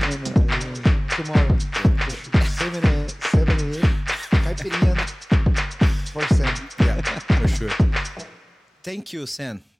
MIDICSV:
0, 0, Header, 1, 2, 480
1, 0, Start_track
1, 0, Tempo, 495868
1, 346, Time_signature, 4, 2, 24, 8
1, 9212, End_track
2, 0, Start_track
2, 0, Title_t, "Drums"
2, 11, Note_on_c, 9, 39, 84
2, 11, Note_on_c, 9, 42, 27
2, 11, Note_on_c, 9, 62, 37
2, 107, Note_off_c, 9, 39, 0
2, 107, Note_off_c, 9, 42, 0
2, 108, Note_off_c, 9, 62, 0
2, 109, Note_on_c, 9, 82, 87
2, 206, Note_off_c, 9, 82, 0
2, 246, Note_on_c, 9, 42, 49
2, 250, Note_on_c, 9, 82, 50
2, 254, Note_on_c, 9, 62, 47
2, 343, Note_off_c, 9, 42, 0
2, 347, Note_off_c, 9, 82, 0
2, 348, Note_on_c, 9, 36, 113
2, 350, Note_on_c, 9, 82, 38
2, 351, Note_off_c, 9, 62, 0
2, 444, Note_off_c, 9, 36, 0
2, 447, Note_off_c, 9, 82, 0
2, 486, Note_on_c, 9, 39, 82
2, 583, Note_off_c, 9, 39, 0
2, 589, Note_on_c, 9, 82, 89
2, 686, Note_off_c, 9, 82, 0
2, 728, Note_on_c, 9, 82, 49
2, 825, Note_off_c, 9, 82, 0
2, 825, Note_on_c, 9, 39, 72
2, 828, Note_on_c, 9, 36, 112
2, 828, Note_on_c, 9, 82, 38
2, 922, Note_off_c, 9, 39, 0
2, 925, Note_off_c, 9, 36, 0
2, 925, Note_off_c, 9, 82, 0
2, 1066, Note_on_c, 9, 39, 84
2, 1070, Note_on_c, 9, 82, 88
2, 1163, Note_off_c, 9, 39, 0
2, 1166, Note_off_c, 9, 82, 0
2, 1212, Note_on_c, 9, 82, 47
2, 1308, Note_on_c, 9, 39, 66
2, 1309, Note_off_c, 9, 82, 0
2, 1309, Note_on_c, 9, 36, 109
2, 1312, Note_on_c, 9, 82, 36
2, 1405, Note_off_c, 9, 39, 0
2, 1406, Note_off_c, 9, 36, 0
2, 1408, Note_off_c, 9, 82, 0
2, 1449, Note_on_c, 9, 36, 76
2, 1546, Note_off_c, 9, 36, 0
2, 1549, Note_on_c, 9, 82, 84
2, 1646, Note_off_c, 9, 82, 0
2, 1686, Note_on_c, 9, 39, 82
2, 1690, Note_on_c, 9, 82, 50
2, 1783, Note_off_c, 9, 39, 0
2, 1786, Note_off_c, 9, 82, 0
2, 1789, Note_on_c, 9, 36, 111
2, 1789, Note_on_c, 9, 82, 36
2, 1886, Note_off_c, 9, 36, 0
2, 1886, Note_off_c, 9, 82, 0
2, 1928, Note_on_c, 9, 39, 78
2, 2025, Note_off_c, 9, 39, 0
2, 2030, Note_on_c, 9, 82, 88
2, 2127, Note_off_c, 9, 82, 0
2, 2170, Note_on_c, 9, 82, 49
2, 2267, Note_off_c, 9, 82, 0
2, 2268, Note_on_c, 9, 39, 69
2, 2269, Note_on_c, 9, 36, 108
2, 2272, Note_on_c, 9, 82, 35
2, 2365, Note_off_c, 9, 39, 0
2, 2366, Note_off_c, 9, 36, 0
2, 2368, Note_off_c, 9, 82, 0
2, 2507, Note_on_c, 9, 39, 81
2, 2510, Note_on_c, 9, 82, 88
2, 2604, Note_off_c, 9, 39, 0
2, 2607, Note_off_c, 9, 82, 0
2, 2650, Note_on_c, 9, 82, 48
2, 2746, Note_on_c, 9, 39, 70
2, 2747, Note_off_c, 9, 82, 0
2, 2748, Note_on_c, 9, 36, 102
2, 2749, Note_on_c, 9, 82, 36
2, 2843, Note_off_c, 9, 39, 0
2, 2845, Note_off_c, 9, 36, 0
2, 2846, Note_off_c, 9, 82, 0
2, 2988, Note_on_c, 9, 82, 85
2, 3085, Note_off_c, 9, 82, 0
2, 3127, Note_on_c, 9, 39, 81
2, 3131, Note_on_c, 9, 82, 43
2, 3224, Note_off_c, 9, 39, 0
2, 3227, Note_off_c, 9, 82, 0
2, 3228, Note_on_c, 9, 36, 101
2, 3232, Note_on_c, 9, 82, 35
2, 3325, Note_off_c, 9, 36, 0
2, 3328, Note_off_c, 9, 82, 0
2, 3367, Note_on_c, 9, 39, 78
2, 3369, Note_on_c, 9, 36, 76
2, 3464, Note_off_c, 9, 39, 0
2, 3466, Note_off_c, 9, 36, 0
2, 3470, Note_on_c, 9, 82, 82
2, 3567, Note_off_c, 9, 82, 0
2, 3612, Note_on_c, 9, 82, 48
2, 3707, Note_on_c, 9, 39, 69
2, 3708, Note_on_c, 9, 36, 104
2, 3709, Note_off_c, 9, 82, 0
2, 3710, Note_on_c, 9, 82, 35
2, 3804, Note_off_c, 9, 39, 0
2, 3805, Note_off_c, 9, 36, 0
2, 3807, Note_off_c, 9, 82, 0
2, 3945, Note_on_c, 9, 39, 84
2, 3948, Note_on_c, 9, 82, 83
2, 4042, Note_off_c, 9, 39, 0
2, 4045, Note_off_c, 9, 82, 0
2, 4093, Note_on_c, 9, 82, 45
2, 4188, Note_on_c, 9, 36, 107
2, 4189, Note_on_c, 9, 39, 71
2, 4190, Note_off_c, 9, 82, 0
2, 4192, Note_on_c, 9, 82, 34
2, 4285, Note_off_c, 9, 36, 0
2, 4286, Note_off_c, 9, 39, 0
2, 4289, Note_off_c, 9, 82, 0
2, 4430, Note_on_c, 9, 82, 84
2, 4527, Note_off_c, 9, 82, 0
2, 4569, Note_on_c, 9, 39, 84
2, 4572, Note_on_c, 9, 82, 47
2, 4666, Note_off_c, 9, 39, 0
2, 4667, Note_on_c, 9, 36, 103
2, 4669, Note_off_c, 9, 82, 0
2, 4670, Note_on_c, 9, 82, 35
2, 4764, Note_off_c, 9, 36, 0
2, 4767, Note_off_c, 9, 82, 0
2, 4807, Note_on_c, 9, 39, 78
2, 4903, Note_off_c, 9, 39, 0
2, 4911, Note_on_c, 9, 82, 79
2, 5008, Note_off_c, 9, 82, 0
2, 5050, Note_on_c, 9, 82, 44
2, 5145, Note_on_c, 9, 39, 69
2, 5146, Note_on_c, 9, 36, 104
2, 5147, Note_off_c, 9, 82, 0
2, 5149, Note_on_c, 9, 82, 34
2, 5242, Note_off_c, 9, 39, 0
2, 5243, Note_off_c, 9, 36, 0
2, 5246, Note_off_c, 9, 82, 0
2, 5288, Note_on_c, 9, 36, 71
2, 5384, Note_off_c, 9, 36, 0
2, 5384, Note_on_c, 9, 39, 80
2, 5387, Note_on_c, 9, 82, 79
2, 5481, Note_off_c, 9, 39, 0
2, 5484, Note_off_c, 9, 82, 0
2, 5527, Note_on_c, 9, 82, 47
2, 5624, Note_off_c, 9, 82, 0
2, 5626, Note_on_c, 9, 39, 71
2, 5627, Note_on_c, 9, 36, 106
2, 5629, Note_on_c, 9, 82, 34
2, 5723, Note_off_c, 9, 39, 0
2, 5724, Note_off_c, 9, 36, 0
2, 5726, Note_off_c, 9, 82, 0
2, 5868, Note_on_c, 9, 82, 78
2, 5964, Note_off_c, 9, 82, 0
2, 6007, Note_on_c, 9, 39, 83
2, 6010, Note_on_c, 9, 82, 45
2, 6104, Note_off_c, 9, 39, 0
2, 6107, Note_off_c, 9, 82, 0
2, 6107, Note_on_c, 9, 36, 106
2, 6112, Note_on_c, 9, 82, 33
2, 6204, Note_off_c, 9, 36, 0
2, 6208, Note_off_c, 9, 82, 0
2, 6245, Note_on_c, 9, 39, 83
2, 6342, Note_off_c, 9, 39, 0
2, 6349, Note_on_c, 9, 82, 83
2, 6446, Note_off_c, 9, 82, 0
2, 6492, Note_on_c, 9, 82, 46
2, 6587, Note_on_c, 9, 36, 106
2, 6587, Note_on_c, 9, 39, 74
2, 6589, Note_off_c, 9, 82, 0
2, 6590, Note_on_c, 9, 82, 34
2, 6684, Note_off_c, 9, 36, 0
2, 6684, Note_off_c, 9, 39, 0
2, 6687, Note_off_c, 9, 82, 0
2, 6827, Note_on_c, 9, 39, 82
2, 6830, Note_on_c, 9, 82, 80
2, 6924, Note_off_c, 9, 39, 0
2, 6927, Note_off_c, 9, 82, 0
2, 6971, Note_on_c, 9, 82, 42
2, 7067, Note_on_c, 9, 36, 102
2, 7068, Note_off_c, 9, 82, 0
2, 7068, Note_on_c, 9, 39, 69
2, 7071, Note_on_c, 9, 82, 33
2, 7164, Note_off_c, 9, 36, 0
2, 7165, Note_off_c, 9, 39, 0
2, 7168, Note_off_c, 9, 82, 0
2, 7208, Note_on_c, 9, 36, 70
2, 7305, Note_off_c, 9, 36, 0
2, 7311, Note_on_c, 9, 82, 80
2, 7408, Note_off_c, 9, 82, 0
2, 7448, Note_on_c, 9, 39, 83
2, 7452, Note_on_c, 9, 82, 47
2, 7545, Note_off_c, 9, 39, 0
2, 7547, Note_on_c, 9, 36, 105
2, 7549, Note_off_c, 9, 82, 0
2, 7550, Note_on_c, 9, 82, 35
2, 7644, Note_off_c, 9, 36, 0
2, 7647, Note_off_c, 9, 82, 0
2, 7687, Note_on_c, 9, 39, 83
2, 7784, Note_off_c, 9, 39, 0
2, 7791, Note_on_c, 9, 82, 78
2, 7888, Note_off_c, 9, 82, 0
2, 7931, Note_on_c, 9, 82, 47
2, 8028, Note_off_c, 9, 82, 0
2, 9212, End_track
0, 0, End_of_file